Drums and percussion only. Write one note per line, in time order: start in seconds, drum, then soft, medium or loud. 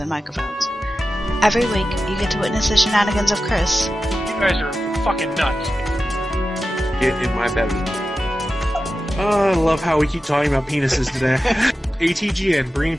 0.99 kick medium
0.99 closed hi-hat medium
1.61 snare loud
1.61 closed hi-hat medium
1.92 kick medium
2.24 closed hi-hat medium
2.55 kick medium
2.86 snare loud
2.86 closed hi-hat medium
3.48 kick loud
3.48 closed hi-hat medium
4.11 snare loud
4.11 closed hi-hat medium
4.73 closed hi-hat medium
5.36 snare loud
5.36 closed hi-hat medium
5.68 kick medium
5.99 kick medium
5.99 closed hi-hat medium
6.61 snare loud
6.61 closed hi-hat medium
6.93 kick medium
7.24 closed hi-hat medium
7.55 kick medium
7.86 snare loud
7.86 closed hi-hat medium
8.49 kick loud
8.49 closed hi-hat medium
9.11 snare loud
9.11 closed hi-hat medium
9.74 closed hi-hat medium
9.74 high tom soft
10.05 mid tom medium
10.21 mid tom medium
10.36 closed hi-hat medium
10.36 mid tom medium
10.68 floor tom medium
10.83 floor tom medium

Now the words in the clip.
and microphones. Every week, you get to witness the shenanigans of Chris, You guys are fucking nuts. Get in my belly. Oh, I love how we keep talking about penises today. ATGN, bringing